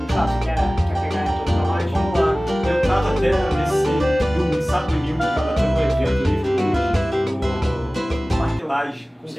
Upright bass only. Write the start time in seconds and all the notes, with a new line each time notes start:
0.09 A#1
0.78 F2
1.47 F2
2.15 A#1
2.83 G1
3.52 D2
4.20 D2
4.88 B1
5.56 C2
6.25 G2
6.93 G2
7.62 C2
8.30 A1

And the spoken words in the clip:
Gustavo, você quer, quer pegar a tua visão antes? Vamos lá. Eu estava até nesse domingo, sábado domingo, estava tendo um evento Live Mundi no, no Parque Lage, com Sim.